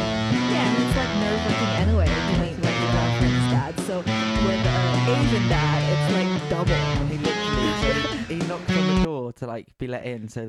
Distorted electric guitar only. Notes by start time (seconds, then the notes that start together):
Already playing: A2
0.31 B2
0.91 E2
1.49 A2
1.78 E2
2.07 E2
2.37 muted distorted electric guitar stroke
2.64 A#2
3.20 B2
4.07 A2
4.63 B2
5.23 A#2
5.52 D3
6.09 F#3
6.37 D3
6.67 D3
6.95 muted distorted electric guitar stroke
7.24 G#3
7.82 A3
8.69 F#3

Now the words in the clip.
Yeah. Yeah, and it's like nerve wracking anyway to Yeah, meet to like meet the Yeah. girlfriend's dad. So with a Asian dad, it's like double. He literally so he, he knocked on the door to like be let in so